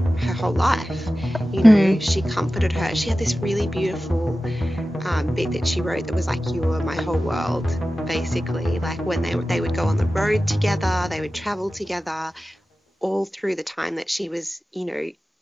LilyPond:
\new Staff \with { instrumentName = "Synth arpeggio sound" } { \clef bass \time 4/4 \key e \major \tempo 4 = 89 e,16 b,16 b,16 e,16 e16 dis16 e,16 b,16 b,16 e,16 e16 dis16 e,16 b,16 b,16 e,16 | e16 dis16 e,16 b,16 b,16 e,16 e16 dis16 e,16 b,16 b,16 e,16 e16 dis16 e,16 b,16 | b,16 e,16 e16 dis16 e,16 b,16 b,16 e,16 e16 dis16 e,16 b,16 b,16 e,16 e16 dis16 | e,16 b,16 b,16 e,16 e16 dis16 e,16 b,16 b,16 e,16 gis,16 e,16 dis16 gis,16 gis,16 dis16 |
e,8 r2. r8 | }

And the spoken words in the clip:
her whole life. You know, Mm. she comforted her. She had this really beautiful um, bit that she wrote that was like, You were my whole world. basically. Like when they they would go on the road together, they would travel together, all through the time that she was, you know,